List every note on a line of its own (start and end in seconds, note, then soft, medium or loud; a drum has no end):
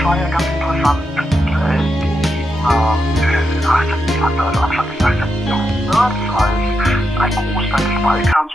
0.00 0.82 C#2 loud
0.00 1.28 C#3 medium
0.00 1.29 E3 loud
0.00 1.13 G#3 medium
0.00 0.38 C#4 medium
0.00 4.98 C#4 medium
0.00 0.40 D#4 medium
0.00 0.39 E4 medium
0.00 0.40 G#4 medium
0.00 1.74 C5 medium
0.00 0.41 D#5 medium
0.00 1.28 D#5 medium
0.38 1.32 C#4 medium
0.38 0.86 E4 medium
0.38 1.32 E4 medium
0.38 1.33 G#4 medium
0.38 1.33 D#5 medium
0.38 snare loud
0.38 tambourine medium
0.85 1.31 D#4 medium
0.85 kick loud
0.85 floor tom medium
0.85 tambourine medium
1.31 2.66 D#2 loud
1.31 2.72 D#3 medium
1.31 4.98 D#3 medium
1.31 2.73 G#3 medium
1.31 2.71 C#4 medium
1.31 1.78 D#4 medium
1.31 8.33 F4 medium
1.31 4.98 G#4 medium
1.31 2.71 G#4 medium
1.31 2.69 A#4 medium
1.31 2.69 F5 loud
1.31 kick loud
1.31 floor tom loud
1.31 tambourine medium
1.79 2.24 C#4 medium
2.01 floor tom medium
2.24 2.70 D#4 medium
2.24 snare loud
2.24 tambourine loud
2.68 3.14 D#2 loud
2.68 3.16 F4 medium
2.68 5.42 G#4 soft
2.68 3.15 G#4 soft
2.68 3.16 A#4 soft
2.68 3.16 F5 medium
2.68 floor tom medium
2.68 tambourine medium
2.72 3.13 C#4 soft
3.15 4.51 D#2 loud
3.15 4.06 C#4 medium
3.15 3.61 D#4 medium
3.15 4.08 G#4 medium
3.15 4.08 A#4 medium
3.15 4.10 F5 medium
3.15 floor tom medium
3.15 tambourine medium
3.62 4.09 D#4 medium
3.62 tambourine medium
4.07 5.00 C#4 medium
4.07 4.55 F4 medium
4.07 5.01 G#4 medium
4.07 5.01 A#4 medium
4.07 5.02 F5 medium
4.07 snare loud
4.07 tambourine medium
4.54 4.99 D#4 medium
4.54 kick loud
4.54 floor tom medium
4.54 tambourine medium
5.00 6.36 G#1 loud
5.00 8.33 G#3 medium
5.00 6.85 C4 medium
5.00 5.46 D#4 medium
5.00 6.42 F4 medium
5.00 6.40 C5 medium
5.00 8.33 C5 medium
5.00 6.38 D#5 medium
5.00 kick loud
5.00 floor tom loud
5.00 tambourine medium
5.47 5.93 C#4 medium
5.69 floor tom medium
5.93 6.40 D#4 medium
5.93 snare loud
5.93 tambourine loud
6.39 6.84 G#1 loud
6.39 6.86 F4 medium
6.39 6.85 F4 soft
6.39 6.86 C5 medium
6.39 6.85 D#5 medium
6.39 floor tom medium
6.39 tambourine medium
6.85 8.20 G#1 loud
6.85 7.77 C4 medium
6.85 7.31 D#4 medium
6.85 7.79 F4 medium
6.85 7.80 C5 medium
6.85 7.81 D#5 medium
6.85 floor tom medium
6.85 tambourine medium
7.31 7.78 D#4 medium
7.31 tambourine medium
7.78 8.33 C4 medium
7.78 8.24 F4 medium
7.78 8.33 F4 medium
7.78 8.33 C5 medium
7.78 8.33 D#5 medium
7.78 snare loud
7.78 tambourine medium
8.24 8.33 D#4 medium
8.24 kick loud
8.24 floor tom medium
8.24 tambourine medium